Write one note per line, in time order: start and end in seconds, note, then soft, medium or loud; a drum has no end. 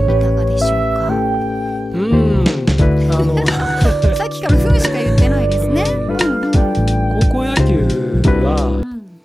0.00 0.61 C#5 loud
0.07 2.08 A1 medium
0.07 0.46 A2 medium
0.07 0.47 A3 medium
0.07 0.47 C#4 medium
0.07 0.47 G4 medium
0.07 0.47 B4 medium
0.61 0.99 A2 medium
0.61 0.99 A3 soft
0.61 1.00 C#4 medium
0.61 1.00 G4 medium
0.61 1.00 B4 medium
0.61 1.10 E5 loud
1.09 2.11 A2 medium
1.09 2.12 A3 medium
1.09 2.12 C#4 soft
1.09 2.12 G4 soft
1.09 2.13 A4 medium
1.09 2.45 G5 medium
2.11 2.30 D#2 medium
2.11 2.69 D#3 medium
2.11 2.69 A#3 medium
2.11 2.69 F4 medium
2.11 2.70 G4 medium
2.11 2.70 C5 medium
2.34 2.44 C2 medium
2.46 snare medium
2.67 2.78 C#2 medium
2.67 snare medium
2.78 4.12 D2 medium
2.78 3.82 D3 loud
2.78 3.82 D4 medium
2.78 3.83 E4 medium
2.78 3.83 F#4 medium
2.78 3.83 B4 loud
2.78 kick medium
2.78 closed hi-hat medium
3.12 closed hi-hat medium
3.46 3.86 F#5 loud
3.46 cross-stick loud
3.46 closed hi-hat medium
3.70 cross-stick soft
3.81 4.51 D5 medium
3.81 kick medium
3.81 closed hi-hat medium
4.02 kick medium
4.02 closed hi-hat soft
4.16 closed hi-hat medium
4.49 4.79 B1 medium
4.49 5.18 D3 medium
4.49 5.18 D4 medium
4.49 5.19 E4 medium
4.49 5.19 F#4 medium
4.49 5.19 B4 medium
4.49 4.88 D5 medium
4.49 kick medium
4.49 closed hi-hat soft
4.70 kick medium
4.84 5.22 C#5 medium
4.84 muted fingered electric bass stroke soft
4.84 cross-stick loud
4.84 closed hi-hat medium
5.06 5.16 A1 medium
5.18 6.32 G1 medium
5.18 5.86 G3 medium
5.18 5.87 D4 medium
5.18 5.87 F4 medium
5.18 5.88 A4 soft
5.18 5.88 B4 medium
5.18 6.10 D5 medium
5.18 kick medium
5.18 closed hi-hat medium
5.52 closed hi-hat medium
5.85 closed hi-hat medium
6.08 6.45 G3 medium
6.08 6.45 D4 medium
6.08 6.46 F4 medium
6.08 6.46 A4 medium
6.08 6.46 B4 medium
6.08 6.57 F5 loud
6.19 cross-stick loud
6.19 closed hi-hat medium
6.43 cross-stick soft
6.53 7.57 G3 medium
6.53 7.57 D4 medium
6.53 7.57 F4 medium
6.53 7.58 A4 medium
6.53 7.91 G5 loud
6.53 muted fingered electric bass stroke soft
6.53 kick medium
6.53 closed hi-hat medium
6.58 7.58 D5 medium
6.75 7.53 A1 medium
6.75 closed hi-hat soft
6.88 closed hi-hat medium
7.21 kick medium
7.21 closed hi-hat medium
7.56 7.75 C#2 medium
7.56 8.15 C#3 medium
7.56 8.15 G#3 medium
7.56 8.15 D#4 medium
7.56 8.16 F4 medium
7.56 8.16 G4 medium
7.56 cross-stick loud
7.56 closed hi-hat medium
7.60 8.16 C5 medium
7.79 7.89 A#1 medium
7.90 closed hi-hat medium
8.14 8.24 B1 medium
8.24 8.83 C2 medium
8.24 8.83 C3 loud
8.24 8.83 G3 medium
8.24 8.83 D4 medium
8.24 8.83 E4 medium
8.24 8.83 F#4 medium
8.24 kick medium
8.24 closed hi-hat medium
8.28 8.83 B4 loud
8.57 closed hi-hat medium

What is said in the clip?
いかがでしょうか？うん。あのさっきから「ふん」しか言ってないですね。ううんんうん。高校野球は、うん。